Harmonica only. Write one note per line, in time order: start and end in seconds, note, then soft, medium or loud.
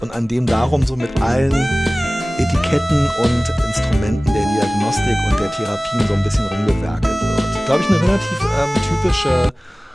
1.53 2.01 G5 medium
2.01 2.22 F5 medium
2.22 2.54 F5 medium
2.55 3.54 E5 medium
3.59 3.91 E5 medium
4.28 4.99 G#5 medium
4.97 5.31 G5 medium
5.32 6.31 E5 medium
6.36 6.67 E5 medium
7.05 7.74 E5 loud
7.72 8.02 D5 medium
8.01 8.08 B4 medium
8.07 8.39 C5 medium
8.40 9.11 A4 medium
9.09 9.49 G#4 medium